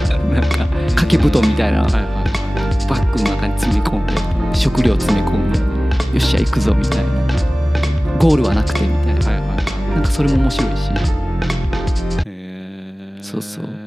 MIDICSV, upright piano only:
0, 0, Header, 1, 2, 480
1, 0, Start_track
1, 0, Tempo, 458015
1, 51, Time_signature, 4, 2, 24, 8
1, 12828, End_track
2, 0, Start_track
2, 0, Title_t, "Upright piano"
2, 0, Program_c, 0, 0
2, 0, Control_c, 0, 64, 127
2, 7, Note_on_c, 0, 53, 76
2, 49, Note_on_c, 0, 62, 70
2, 66, Control_c, 0, 64, 0
2, 91, Note_on_c, 0, 72, 85
2, 263, Control_c, 0, 64, 127
2, 728, Note_off_c, 0, 53, 0
2, 749, Note_off_c, 0, 62, 0
2, 750, Note_on_c, 0, 53, 75
2, 770, Note_off_c, 0, 72, 0
2, 772, Note_on_c, 0, 62, 69
2, 792, Note_on_c, 0, 72, 84
2, 1194, Note_off_c, 0, 53, 0
2, 1209, Note_on_c, 0, 53, 76
2, 1231, Note_off_c, 0, 62, 0
2, 1241, Note_off_c, 0, 72, 0
2, 1251, Note_on_c, 0, 62, 68
2, 1293, Note_on_c, 0, 72, 81
2, 1929, Note_off_c, 0, 53, 0
2, 1932, Note_on_c, 0, 55, 77
2, 1950, Note_off_c, 0, 62, 0
2, 1971, Note_off_c, 0, 72, 0
2, 1975, Note_on_c, 0, 65, 70
2, 1983, Control_c, 0, 64, 0
2, 2015, Note_on_c, 0, 70, 84
2, 2150, Control_c, 0, 64, 127
2, 2651, Note_off_c, 0, 55, 0
2, 2670, Note_on_c, 0, 55, 77
2, 2672, Note_off_c, 0, 65, 0
2, 2692, Note_off_c, 0, 70, 0
2, 2693, Note_on_c, 0, 65, 68
2, 2713, Note_on_c, 0, 70, 83
2, 3110, Note_off_c, 0, 55, 0
2, 3126, Note_on_c, 0, 55, 77
2, 3151, Note_off_c, 0, 65, 0
2, 3161, Note_off_c, 0, 70, 0
2, 3170, Note_on_c, 0, 65, 68
2, 3211, Note_on_c, 0, 70, 82
2, 3848, Note_off_c, 0, 55, 0
2, 3849, Note_on_c, 0, 53, 77
2, 3870, Note_off_c, 0, 65, 0
2, 3890, Note_off_c, 0, 70, 0
2, 3891, Note_on_c, 0, 63, 71
2, 3907, Control_c, 0, 64, 0
2, 3932, Note_on_c, 0, 69, 84
2, 4103, Control_c, 0, 64, 127
2, 4569, Note_off_c, 0, 53, 0
2, 4586, Note_on_c, 0, 53, 72
2, 4590, Note_off_c, 0, 63, 0
2, 4608, Note_on_c, 0, 63, 66
2, 4611, Note_off_c, 0, 69, 0
2, 4629, Note_on_c, 0, 69, 82
2, 5058, Note_off_c, 0, 53, 0
2, 5069, Note_off_c, 0, 63, 0
2, 5079, Note_off_c, 0, 69, 0
2, 5220, Note_on_c, 0, 53, 76
2, 5242, Note_on_c, 0, 63, 73
2, 5262, Note_on_c, 0, 72, 85
2, 5291, Note_off_c, 0, 53, 0
2, 5306, Note_on_c, 0, 53, 88
2, 5310, Note_off_c, 0, 63, 0
2, 5320, Note_off_c, 0, 72, 0
2, 5327, Note_on_c, 0, 63, 81
2, 5348, Note_on_c, 0, 69, 95
2, 5766, Note_on_c, 0, 51, 78
2, 5778, Note_off_c, 0, 53, 0
2, 5788, Note_off_c, 0, 63, 0
2, 5799, Note_off_c, 0, 69, 0
2, 5810, Note_on_c, 0, 62, 70
2, 5825, Control_c, 0, 64, 0
2, 5850, Note_on_c, 0, 70, 83
2, 5986, Control_c, 0, 64, 127
2, 6488, Note_off_c, 0, 51, 0
2, 6508, Note_on_c, 0, 51, 74
2, 6510, Note_off_c, 0, 62, 0
2, 6530, Note_off_c, 0, 70, 0
2, 6530, Note_on_c, 0, 62, 68
2, 6552, Note_on_c, 0, 70, 82
2, 6953, Note_off_c, 0, 51, 0
2, 6969, Note_on_c, 0, 51, 75
2, 6990, Note_off_c, 0, 62, 0
2, 7000, Note_off_c, 0, 70, 0
2, 7010, Note_on_c, 0, 62, 69
2, 7052, Note_on_c, 0, 70, 85
2, 7689, Note_off_c, 0, 51, 0
2, 7690, Note_on_c, 0, 53, 77
2, 7710, Note_off_c, 0, 62, 0
2, 7731, Note_off_c, 0, 70, 0
2, 7732, Note_on_c, 0, 62, 72
2, 7746, Control_c, 0, 64, 0
2, 7773, Note_on_c, 0, 72, 85
2, 7943, Control_c, 0, 64, 127
2, 8410, Note_off_c, 0, 53, 0
2, 8429, Note_on_c, 0, 53, 73
2, 8431, Note_off_c, 0, 62, 0
2, 8450, Note_on_c, 0, 62, 69
2, 8451, Note_off_c, 0, 72, 0
2, 8471, Note_on_c, 0, 72, 82
2, 8872, Note_off_c, 0, 53, 0
2, 8887, Note_on_c, 0, 53, 76
2, 8910, Note_off_c, 0, 62, 0
2, 8920, Note_off_c, 0, 72, 0
2, 8928, Note_on_c, 0, 62, 70
2, 8970, Note_on_c, 0, 72, 83
2, 9605, Note_on_c, 0, 55, 76
2, 9608, Note_off_c, 0, 53, 0
2, 9629, Note_off_c, 0, 62, 0
2, 9647, Note_on_c, 0, 65, 70
2, 9650, Note_off_c, 0, 72, 0
2, 9666, Control_c, 0, 64, 0
2, 9691, Note_on_c, 0, 70, 84
2, 9853, Control_c, 0, 64, 127
2, 10327, Note_off_c, 0, 55, 0
2, 10348, Note_off_c, 0, 65, 0
2, 10349, Note_on_c, 0, 55, 74
2, 10367, Note_on_c, 0, 65, 69
2, 10370, Note_off_c, 0, 70, 0
2, 10390, Note_on_c, 0, 70, 84
2, 10790, Note_off_c, 0, 55, 0
2, 10806, Note_on_c, 0, 55, 76
2, 10828, Note_off_c, 0, 65, 0
2, 10840, Note_off_c, 0, 70, 0
2, 10848, Note_on_c, 0, 65, 72
2, 10889, Note_on_c, 0, 70, 83
2, 11524, Note_on_c, 0, 53, 79
2, 11528, Note_off_c, 0, 55, 0
2, 11549, Note_off_c, 0, 65, 0
2, 11567, Note_on_c, 0, 63, 70
2, 11569, Note_off_c, 0, 70, 0
2, 11587, Control_c, 0, 64, 0
2, 11611, Note_on_c, 0, 69, 84
2, 11741, Control_c, 0, 64, 127
2, 12247, Note_off_c, 0, 53, 0
2, 12268, Note_off_c, 0, 63, 0
2, 12270, Note_on_c, 0, 53, 77
2, 12290, Note_off_c, 0, 69, 0
2, 12291, Note_on_c, 0, 63, 69
2, 12312, Note_on_c, 0, 69, 84
2, 12740, Note_off_c, 0, 53, 0
2, 12750, Note_off_c, 0, 63, 0
2, 12761, Note_off_c, 0, 69, 0
2, 12828, End_track
0, 0, End_of_file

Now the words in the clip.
なんか掛け布団みたいなバッグの中に詰め込んでうん食料詰め込んでうよっしゃ行くぞみたいな。うんゴールはなくてみたいな。なんかそれも面白いしそうそう。